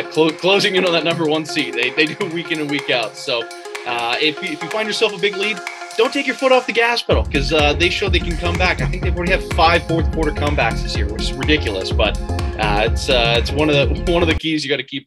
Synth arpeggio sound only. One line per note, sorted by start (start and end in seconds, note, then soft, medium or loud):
0.05 0.07 F4 medium
0.53 0.56 F4 loud
0.77 0.79 G#4 loud
1.01 1.03 F4 loud
1.49 1.52 F4 loud
1.73 1.75 G#4 medium
1.97 1.99 F4 loud
2.45 2.48 F4 medium
2.69 2.71 G#4 loud
2.93 2.95 F4 medium
3.41 3.44 F4 loud
3.65 3.67 G#4 medium
3.89 3.92 F4 loud
4.13 4.15 G#4 loud
4.37 4.40 F4 loud
4.61 4.63 G#4 loud
4.85 4.88 F4 loud
5.09 5.11 G#4 loud
5.33 5.36 F4 loud
5.57 5.60 F4 loud
5.81 5.84 F4 loud
6.05 6.08 F4 loud
6.29 6.32 F4 loud
6.53 6.56 F4 loud
7.35 7.39 F4 loud
7.59 7.62 G#4 medium
7.83 7.86 F4 loud
8.21 8.24 F4 loud
8.45 8.47 G#4 loud
8.69 8.71 F4 loud
9.03 9.07 F4 loud
9.27 9.30 G#4 loud
9.51 9.54 F4 loud
9.89 9.92 F4 loud
10.13 10.15 G#4 loud
10.37 10.39 F4 loud
10.71 10.76 F4 loud
10.95 10.98 G#4 loud
11.19 11.22 F4 loud
11.57 11.60 F4 loud
11.81 11.83 G#4 loud
12.05 12.07 F4 loud
12.39 12.43 F4 loud
12.63 12.66 G#4 loud
12.87 12.90 F4 loud
13.25 13.28 F4 loud
13.49 13.51 G#4 loud
13.73 13.75 F4 loud
14.07 14.11 F4 loud
14.31 14.35 F4 loud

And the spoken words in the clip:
uh, clo- closing in on that number one seed. They, they do week in and week out. So uh, if, you, if you find yourself a big lead, don't take your foot off the gas pedal because uh, they show they can come back. I think they've already have five fourth quarter comebacks this year, which is ridiculous. But uh, it's uh, it's one of the one of the keys you got to keep